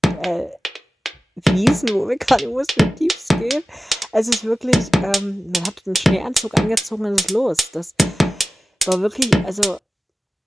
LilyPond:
\new DrumStaff \with { instrumentName = "Drums" } \drummode { \time 4/4 \tempo 4 = 147 bd8 hh8 r8 hh16 hh16 r8 hh8 r8 <hh bd>8 | bd8 hh8 r8 hh16 hh16 r8 hh16 bd16 r8 hh8 | bd8 hh8 r8 hh16 hh16 r8 hh8 r8 <hh bd>8 | bd8 hh8 r8 hh16 hh16 r8 hh16 bd16 r8 hh8 |
bd8 hh8 r8 hh16 hh16 r8 hh8 r8 <hh bd>8 | bd8 hh8 r8 hh16 hh16 r8 hh16 bd16 r8 hh8 | }